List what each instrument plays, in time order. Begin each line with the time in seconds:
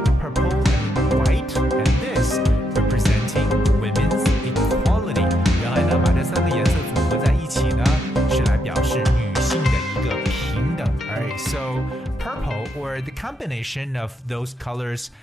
Already playing: analog synth pad D#3 G3
0.06 fm bass C2, analog synth pad C4 D4 G4, kick, closed hi-hat
0.36 fm bass C2, grand piano C4 D#4 G4 C5, closed hi-hat
0.51 fm bass C2, closed hi-hat
0.66 fm bass C2, kick, snare, closed hi-hat
0.96 fm bass C2, grand piano C4 D#4 G4 C5, open hi-hat
1.11 fm bass C2, grand piano C4 D#4 G4 C5, closed hi-hat
1.26 fm bass C2, kick, closed hi-hat
1.55 fm bass C2, grand piano C4 D#4 G4 C5, closed hi-hat
1.71 grand piano C4 D#4 G4 C5, closed hi-hat
1.86 fm bass C2, kick, snare, closed hi-hat
2.16 fm bass A#1, grand piano C4 D#4 G4 C5, open hi-hat
2.30 grand piano C4 D#4 G4 D#5, closed hi-hat
2.45 fm bass G#1, analog synth pad G#3, kick, closed hi-hat
2.76 fm bass G#1, grand piano C4 D#4 G#4 C5, closed hi-hat
2.91 fm bass G#1, closed hi-hat
3.05 fm bass G#1, kick, snare, closed hi-hat
3.36 fm bass G#1, grand piano C4 D#4 G#4 C5, open hi-hat
3.51 fm bass G#1, grand piano C4 D#4 G#4 C5, closed hi-hat
3.66 fm bass G#1, kick, closed hi-hat
3.96 fm bass G#1, grand piano C4 D#4 G#4 C5, closed hi-hat
4.11 grand piano C4 D#4 G#4 C5, closed hi-hat
4.26 fm bass G#1, kick, snare, closed hi-hat
4.56 fm bass G#1, grand piano C4 D#4 G#4 A#4, open hi-hat
4.71 grand piano C4 D#4 G#4 C5, closed hi-hat
4.86 fm bass F2, analog synth pad D#3 F3 F4, kick, closed hi-hat
5.16 fm bass F2, grand piano C4 F4 G#4 C5, closed hi-hat
5.31 fm bass F2, closed hi-hat
5.46 fm bass F2, kick, snare, closed hi-hat
5.76 fm bass F2, grand piano C4 F4 G#4 D5, open hi-hat
5.91 fm bass F2, grand piano C4 F4 G#4 C5, closed hi-hat
6.06 fm bass F2, kick, closed hi-hat
6.36 fm bass F2, grand piano C4 F4 G#4 C5, closed hi-hat
6.51 grand piano C4 F4 G#4 C5, closed hi-hat
6.66 fm bass F2, kick, snare, closed hi-hat
6.96 fm bass D#2, grand piano C4 F4 G#4 C5, open hi-hat
7.11 grand piano C4 F4 G#4 C5, closed hi-hat
7.26 fm bass C2, analog synth pad D3 G3, kick, closed hi-hat
7.56 fm bass C2, grand piano C4 D4 G4 C5, closed hi-hat
7.71 fm bass C2, closed hi-hat
7.86 fm bass C2, kick, snare, closed hi-hat
8.16 fm bass C2, grand piano C4 D4 G4 C5, open hi-hat
8.31 fm bass C2, grand piano C4 D4 G4 C5, closed hi-hat
8.46 fm bass C2, kick, closed hi-hat
8.76 fm bass C2, grand piano C4 D4 G4 C5, closed hi-hat
8.91 grand piano C4 D4 G4 C5, closed hi-hat
9.06 fm bass C2, kick, clap, closed hi-hat
9.36 fm bass C2, grand piano C4 D4 G4 C5, clap, open hi-hat
9.51 grand piano C4 D4 G4 C5, clap, closed hi-hat
9.66 fm bass C2, analog synth pad D#3 G3 C4 D4 G4, clean electric guitar C5, kick, crash
9.96 fm bass C2, grand piano C4 D#4 G4 C5
10.11 grand piano C4 D#4 G4 C5, clean electric guitar A#4
10.26 kick, snare
10.41 fm bass C2
10.56 fm bass C2, grand piano C4 D#4 G4 C5
10.86 fm bass C2, kick
11.01 clean electric guitar A#4
11.16 fm bass C3, grand piano C4 D#4 G4 D5
11.31 clean electric guitar C5
11.46 fm bass C2, kick, snare
11.76 fm bass C2, grand piano C4 D#4 G4 C5
11.91 grand piano C4 D#4 G4 C5
12.06 fm bass G#1, analog synth pad G#3 G4, kick
12.21 clean electric guitar A#4
12.36 fm bass G#1, grand piano C4 D#4 G#4 C5
12.51 grand piano C4 D#4 G#4 C5, clean electric guitar C5
12.66 kick, snare
12.81 fm bass G#1
12.95 fm bass G#1, grand piano C4 D#4 G#4 C5, clean electric guitar G4
13.26 fm bass G#1, clean electric guitar G4, kick
13.56 fm bass G#2, grand piano C4 D#4 G#4 C5
13.71 clean electric guitar F4
13.86 fm bass G#1, clean electric guitar G4, kick, clap
14.16 fm bass G1, grand piano C4 D#4 G#4 C5, clap
14.31 grand piano C4 D#4 G#4 C5, clap